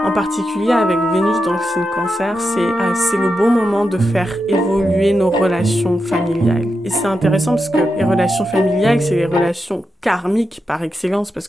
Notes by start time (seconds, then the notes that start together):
Already playing: D#4 D#5 C6
0.65 E4 E5 A#5
1.21 D5
1.48 F4 C5 A5
2.04 A4
2.30 A#3 A#4 D6
3.16 C4
3.44 A#3
3.72 D4
3.99 A#2
4.25 A4
4.54 D4 F4 A#4 A#5
4.79 F2 D5
5.07 C5
5.33 D4 F4 A#4 A#5
5.61 A2 F4
6.14 D#4 F4 C6
6.42 A#2
6.95 D4 F4 A#5
7.22 D#3
7.49 D5
7.75 D#4 G4 D#5 A#5
8.02 A#2 G5
8.29 F5
8.55 D#4 G4 D#5 A#5
8.83 D3 A#4
9.35 F4 G#4 A#5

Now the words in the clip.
En particulier avec Vénus dans le signe cancer, c'est euh, c'est le bon moment de faire évoluer nos relations familiales. Et c'est intéressant parce que les relations familiales, c'est les relations karmiques par excellence parce